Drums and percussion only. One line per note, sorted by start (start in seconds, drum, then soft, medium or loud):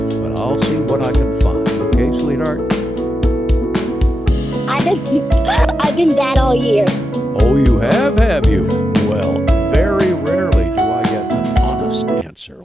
0.10 closed hi-hat medium
0.37 closed hi-hat medium
0.62 snare loud
0.62 clap medium
0.62 closed hi-hat medium
0.88 closed hi-hat medium
1.02 snare soft
1.14 kick medium
1.14 closed hi-hat medium
1.41 kick medium
1.41 closed hi-hat medium
1.67 snare medium
1.67 clap medium
1.67 closed hi-hat medium
1.93 kick medium
1.93 closed hi-hat medium
2.19 closed hi-hat medium
2.45 closed hi-hat medium
2.71 snare loud
2.71 clap medium
2.71 closed hi-hat medium
2.97 closed hi-hat medium
3.23 kick medium
3.23 closed hi-hat medium
3.49 kick medium
3.49 closed hi-hat medium
3.75 snare medium
3.75 clap medium
3.75 closed hi-hat medium
4.01 kick medium
4.01 closed hi-hat medium
4.27 kick loud
4.27 crash medium
4.54 closed hi-hat medium
4.79 snare loud
4.79 clap medium
4.79 closed hi-hat medium
5.06 closed hi-hat medium
5.32 kick medium
5.32 closed hi-hat medium
5.58 kick medium
5.58 closed hi-hat medium
5.84 snare medium
5.84 clap medium
5.84 closed hi-hat medium
6.10 closed hi-hat medium
6.36 kick loud
6.36 closed hi-hat medium
6.62 closed hi-hat medium
6.88 snare loud
6.88 clap medium
6.88 closed hi-hat medium
7.14 closed hi-hat medium
7.40 kick medium
7.40 closed hi-hat medium
7.66 kick medium
7.66 closed hi-hat medium
7.92 snare medium
7.92 clap medium
7.92 closed hi-hat medium
8.18 kick medium
8.18 closed hi-hat medium
8.44 kick loud
8.44 closed hi-hat medium
8.70 closed hi-hat medium
8.96 snare loud
8.96 clap medium
8.96 closed hi-hat medium
9.22 closed hi-hat medium
9.48 kick medium
9.48 closed hi-hat medium
9.74 kick medium
9.74 closed hi-hat medium
10.01 snare medium
10.01 clap medium
10.01 closed hi-hat medium
10.27 closed hi-hat medium
10.52 kick loud
10.52 closed hi-hat medium
10.79 closed hi-hat medium
11.05 snare loud
11.05 clap medium
11.05 closed hi-hat medium
11.31 closed hi-hat medium
11.44 snare soft
11.57 kick medium
11.57 crash medium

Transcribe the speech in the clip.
But I'll see what I can find, okay, sweetheart? I've been, I've been bad all year. Oh, you have, have you? Well, very rarely do I get an honest answer